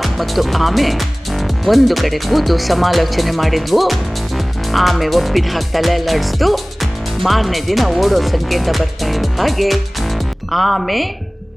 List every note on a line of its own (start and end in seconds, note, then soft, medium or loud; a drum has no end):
0.04 0.40 A1 loud
0.04 kick loud
0.04 snare loud
0.04 clap loud
0.04 closed hi-hat medium
0.04 ride medium
0.04 shaker soft
0.18 snare soft
0.18 closed hi-hat soft
0.18 shaker soft
0.28 open hi-hat loud
0.28 open hi-hat medium
0.28 shaker medium
0.41 0.64 C2 loud
0.41 closed hi-hat medium
0.41 ride soft
0.41 shaker soft
0.53 kick loud
0.53 closed hi-hat medium
0.53 ride medium
0.53 shaker soft
0.66 0.99 A1 loud
0.66 closed hi-hat soft
0.66 shaker soft
0.76 open hi-hat loud
0.76 ride medium
0.76 shaker medium
0.90 closed hi-hat medium
0.90 shaker soft
1.00 kick loud
1.00 snare loud
1.00 clap loud
1.00 closed hi-hat medium
1.00 ride medium
1.00 shaker soft
1.14 closed hi-hat soft
1.14 shaker soft
1.25 1.48 G1 loud
1.25 open hi-hat loud
1.25 ride medium
1.25 shaker medium
1.39 closed hi-hat medium
1.39 shaker soft
1.49 1.72 A1 loud
1.49 kick loud
1.49 closed hi-hat medium
1.49 ride medium
1.49 shaker soft
1.63 snare medium
1.63 closed hi-hat soft
1.63 shaker soft
1.74 kick medium
1.74 open hi-hat loud
1.74 ride medium
1.74 shaker medium
1.87 closed hi-hat medium
1.87 shaker soft
1.97 kick loud
1.97 snare loud
1.97 clap loud
1.97 closed hi-hat medium
1.97 ride medium
1.97 shaker soft
2.11 closed hi-hat soft
2.11 shaker soft
2.21 2.44 G1 loud
2.21 clap medium
2.21 open hi-hat loud
2.21 ride medium
2.21 shaker medium
2.35 closed hi-hat medium
2.35 shaker soft
2.46 2.82 B1 medium
2.46 kick loud
2.46 closed hi-hat medium
2.46 ride medium
2.46 shaker soft
2.60 open hi-hat medium
2.60 shaker soft
2.70 open hi-hat loud
2.70 ride medium
2.70 shaker medium
2.84 closed hi-hat medium
2.84 shaker soft
2.94 kick loud
2.94 snare loud
2.94 clap loud
2.94 closed hi-hat medium
2.94 ride medium
2.94 shaker soft
3.08 3.30 A1 loud
3.08 snare soft
3.08 closed hi-hat soft
3.08 shaker soft
3.19 open hi-hat loud
3.19 open hi-hat medium
3.19 shaker medium
3.32 closed hi-hat medium
3.32 ride soft
3.32 shaker soft
3.42 3.65 A1 loud
3.42 kick loud
3.42 closed hi-hat medium
3.42 ride medium
3.42 shaker soft
3.56 snare soft
3.56 closed hi-hat soft
3.56 shaker soft
3.67 open hi-hat loud
3.67 ride medium
3.67 shaker medium
3.81 closed hi-hat medium
3.81 shaker soft
3.91 4.27 A1 loud
3.91 kick loud
3.91 snare loud
3.91 clap loud
3.91 closed hi-hat medium
3.91 ride medium
3.91 shaker soft
4.04 snare soft
4.04 closed hi-hat soft
4.04 shaker soft
4.15 open hi-hat loud
4.15 open hi-hat medium
4.15 shaker medium
4.29 4.51 C2 loud
4.29 closed hi-hat medium
4.29 ride soft
4.29 shaker soft
4.39 kick loud
4.39 closed hi-hat medium
4.39 ride medium
4.39 shaker soft
4.53 4.86 A1 loud
4.53 closed hi-hat soft
4.53 shaker soft
4.64 open hi-hat loud
4.64 ride medium
4.64 shaker medium
4.77 closed hi-hat medium
4.77 shaker soft
4.88 kick loud
4.88 snare loud
4.88 clap loud
4.88 closed hi-hat medium
4.88 ride medium
4.88 shaker soft
5.02 closed hi-hat soft
5.02 shaker soft
5.12 5.35 G1 loud
5.12 open hi-hat loud
5.12 ride medium
5.12 shaker medium
5.26 closed hi-hat medium
5.26 shaker soft
5.36 5.59 A1 medium
5.36 kick loud
5.36 closed hi-hat medium
5.36 ride medium
5.36 shaker soft
5.50 snare soft
5.50 closed hi-hat soft
5.50 shaker soft
5.61 kick medium
5.61 open hi-hat loud
5.61 ride medium
5.61 shaker medium
5.74 closed hi-hat medium
5.74 shaker soft
5.84 kick loud
5.84 snare loud
5.84 clap loud
5.84 closed hi-hat medium
5.84 ride medium
5.84 shaker soft
5.98 closed hi-hat soft
5.98 shaker soft
6.09 6.32 G1 loud
6.09 clap medium
6.09 open hi-hat loud
6.09 ride medium
6.09 shaker medium
6.23 closed hi-hat medium
6.23 shaker soft
6.33 kick loud
6.33 closed hi-hat medium
6.33 ride medium
6.33 shaker soft
6.47 open hi-hat medium
6.47 shaker soft
6.57 open hi-hat loud
6.57 ride medium
6.57 shaker medium
6.71 closed hi-hat soft
6.71 shaker soft
6.81 7.17 A1 loud
6.81 kick loud
6.81 clap loud
6.81 closed hi-hat medium
6.81 shaker soft
6.95 snare soft
6.95 closed hi-hat soft
6.95 shaker soft
7.06 snare loud
7.06 open hi-hat loud
7.06 ride medium
7.06 shaker medium
7.19 snare loud
7.19 closed hi-hat medium
7.19 ride medium
7.19 shaker soft
7.30 7.53 B1 loud
7.30 kick loud
7.30 closed hi-hat medium
7.30 ride medium
7.30 shaker soft
7.44 snare soft
7.44 closed hi-hat soft
7.44 shaker soft
7.54 open hi-hat loud
7.54 ride medium
7.54 shaker medium
7.68 closed hi-hat medium
7.68 shaker soft
7.78 8.14 B1 loud
7.78 kick loud
7.78 snare loud
7.78 clap loud
7.78 closed hi-hat medium
7.78 ride medium
7.78 shaker soft
7.92 snare soft
7.92 closed hi-hat soft
7.92 shaker soft
8.03 open hi-hat loud
8.03 open hi-hat medium
8.03 shaker medium
8.16 8.38 D2 medium
8.16 closed hi-hat soft
8.16 ride soft
8.16 shaker soft
8.27 kick loud
8.27 closed hi-hat medium
8.27 ride medium
8.27 shaker soft
8.40 8.74 B1 loud
8.40 closed hi-hat soft
8.40 shaker soft
8.51 open hi-hat loud
8.51 ride medium
8.51 shaker medium
8.65 closed hi-hat soft
8.65 shaker soft
8.75 kick loud
8.75 snare loud
8.75 clap loud
8.75 closed hi-hat medium
8.75 ride medium
8.75 shaker soft
8.89 closed hi-hat soft
8.89 shaker soft
8.99 9.22 A1 loud
8.99 open hi-hat loud
8.99 ride medium
8.99 shaker medium
9.13 closed hi-hat soft
9.13 shaker soft
9.23 9.46 B1 medium
9.23 kick loud
9.23 closed hi-hat medium
9.23 ride medium
9.23 shaker soft
9.37 snare soft
9.37 closed hi-hat soft
9.37 shaker soft
9.48 kick medium
9.48 open hi-hat loud
9.48 ride medium
9.48 shaker medium
9.61 closed hi-hat medium
9.61 shaker soft
9.72 kick loud
9.72 snare loud
9.72 clap loud
9.72 closed hi-hat medium
9.72 ride medium
9.72 shaker soft
9.86 closed hi-hat soft
9.86 shaker soft
9.96 10.19 A1 loud
9.96 clap medium
9.96 open hi-hat loud
9.96 ride medium
9.96 shaker medium
10.10 closed hi-hat medium
10.10 shaker soft
10.20 10.33 C2 loud
10.20 kick loud
10.20 closed hi-hat medium
10.20 ride medium
10.20 shaker soft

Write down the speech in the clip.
ಮತ್ತು ಆಮೆ ಒಂದು ಕಡೆ ಕೂತು ಸಮಾಲೋಚನೆ ಮಾಡಿದ್ವು. ಆಮೆ ಒಪ್ಪಿದ ಹಾಗೆ ತಲೆ ಅಲ್ಲಾಡಿಸ್ತು. ಮಾರನೇ ದಿನ ಓಡೋ ಸಂಕೇತ ಬರ್ತಾ ಇರೋ ಹಾಗೆ ಆಮೆ